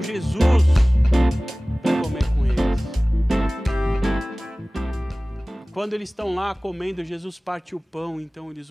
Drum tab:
HH |x-----x--x--x-----x--x--x-----x--x--x-----x--x--|x-----x--x--x-----x--x--x-----x--x--x-----x--x--|x-----x--x--x-----x--x--x-----x--x--------------|
SD |------------r-----------------------r-----------|------------r-----r-----------------r-----------|------------r-----------------------o-o-o-o-o-o-|
BD |------------o-----------------------o-----------|------------o-----------------------o-----------|------------o-----------------------o-----------|